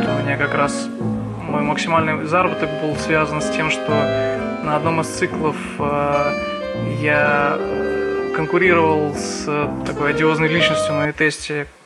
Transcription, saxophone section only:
0.06 C4 F4 G#4 D#5
0.40 A#3 F4 G#4 C#5
2.44 C4 G4 G#4 D#5
2.93 G#3 D#4 G4 C5
3.39 C4 G4 G#4 D#5
3.88 C4 G4 B4 E5
4.37 B3 E4 G4 D5
4.70 A#3 D#4 F#4 C5
6.13 D5
6.61 C5
7.10 C5
7.25 A#4
7.58 G4
9.96 A#4
10.45 C5
10.59 D#5

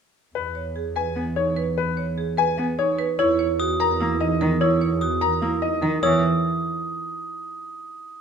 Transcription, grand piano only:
0.35 B4
0.96 G#5
1.36 C#5
1.78 B4
2.38 G#5
2.79 C#5
3.19 C#5
3.80 A#5
4.21 D#5
4.61 C#5
5.21 A#5
5.62 D#5
6.03 C#5

